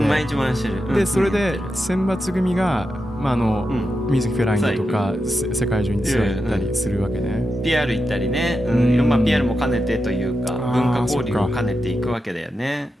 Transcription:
0.00 3.67 B1 medium
0.00 3.19 A2 medium
0.00 3.68 B2 medium
0.34 6.05 A3 soft
0.34 6.05 A4 medium
3.69 12.15 B1 medium
3.69 12.15 B2 medium
11.30 12.15 A2 medium

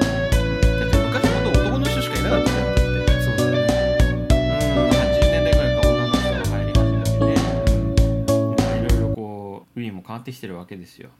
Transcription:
0.00 0.24 A1 medium
0.00 0.28 A2 medium
0.00 1.56 C#3 medium
0.00 0.92 A3 medium
0.00 0.93 C#4 medium
0.00 0.93 E4 medium
0.00 0.28 C#5 medium
0.00 0.93 C#5 medium
0.00 1.56 E5 medium
0.00 snare loud
0.00 closed hi-hat medium
0.32 0.54 A1 medium
0.32 0.93 B4 medium
0.32 kick medium
0.32 closed hi-hat medium
0.63 0.95 A1 medium
0.63 kick medium
0.63 closed hi-hat medium
0.92 1.15 A2 medium
0.92 1.48 A3 medium
0.92 1.48 C#4 medium
0.92 1.48 E4 medium
0.92 1.22 A4 medium
0.92 1.49 C#5 medium
0.92 kick medium
0.92 closed hi-hat medium
1.24 1.46 A1 medium
1.24 1.67 B4 medium
1.24 snare loud
1.24 closed hi-hat medium
1.54 1.99 B1 medium
1.54 2.42 B2 medium
1.54 2.15 B3 medium
1.54 2.16 D4 medium
1.54 2.16 F#4 medium
1.54 2.16 D5 medium
1.54 kick loud
1.54 closed hi-hat medium
1.85 2.47 A4 medium
1.85 closed hi-hat medium
2.15 2.38 B1 medium
2.15 closed hi-hat medium
2.30 2.95 B3 medium
2.30 2.95 D4 medium
2.30 2.95 F#4 medium
2.30 2.96 D5 medium
2.46 2.68 B1 medium
2.46 3.10 B4 medium
2.46 snare loud
2.46 closed hi-hat medium
2.77 2.99 B1 medium
2.77 kick medium
2.77 closed hi-hat medium
3.08 3.30 B1 medium
3.08 3.51 C#5 medium
3.08 kick medium
3.08 closed hi-hat medium
3.38 3.60 B2 medium
3.38 3.93 B3 medium
3.38 3.93 D4 medium
3.38 3.94 F#4 medium
3.38 3.94 D5 medium
3.38 closed hi-hat medium
3.54 4.00 D5 medium
3.69 3.91 B1 medium
3.69 snare loud
3.69 closed hi-hat medium
4.00 4.22 A#1 medium
4.00 4.28 B3 medium
4.00 4.08 C#5 medium
4.00 kick medium
4.00 closed hi-hat medium
4.30 4.52 B1 medium
4.30 4.57 B3 medium
4.30 4.58 D4 medium
4.30 4.58 F#4 medium
4.30 4.58 E5 medium
4.30 4.92 E5 loud
4.30 kick medium
4.30 closed hi-hat medium
4.61 4.83 B1 medium
4.61 closed hi-hat medium
4.75 5.40 B3 medium
4.75 5.40 D4 medium
4.75 5.40 F#4 medium
4.75 5.41 D5 medium
4.91 5.13 B1 medium
4.91 5.21 D5 medium
4.91 snare loud
4.91 closed hi-hat medium
5.22 5.44 B1 medium
5.22 6.41 D5 medium
5.22 kick medium
5.22 closed hi-hat medium
5.53 5.75 B1 medium
5.53 kick medium
5.53 closed hi-hat medium
5.83 6.05 B2 medium
5.83 6.38 B3 medium
5.83 6.38 D4 medium
5.83 6.38 F#4 medium
5.83 6.39 D5 medium
5.83 kick medium
5.83 closed hi-hat medium
6.14 6.36 B1 medium
6.14 snare loud
6.14 closed hi-hat medium
6.44 6.67 G#1 medium
6.44 closed hi-hat medium
6.75 6.97 A1 medium
6.75 7.63 A2 medium
6.75 7.02 A3 medium
6.75 7.03 C#4 medium
6.75 7.03 E4 medium
6.75 7.03 C#5 medium
6.75 kick loud
6.75 closed hi-hat medium
7.05 7.28 A1 medium
7.05 closed hi-hat medium
7.21 7.85 A3 medium
7.21 7.85 C#4 medium
7.21 7.85 E4 medium
7.21 7.86 C#5 medium
7.36 7.58 A1 medium
7.36 snare loud
7.36 closed hi-hat medium
7.67 7.89 A1 medium
7.67 kick medium
7.67 closed hi-hat medium
7.97 8.20 A1 medium
7.97 kick medium
7.97 closed hi-hat medium
8.28 8.50 A2 medium
8.28 8.83 A3 medium
8.28 8.83 C#4 medium
8.28 8.83 E4 medium
8.28 8.84 C#5 medium
8.28 closed hi-hat medium
8.58 8.81 A1 medium
8.58 snare loud
8.58 closed hi-hat medium
8.89 9.11 G#1 medium
8.89 kick medium
8.89 closed hi-hat medium

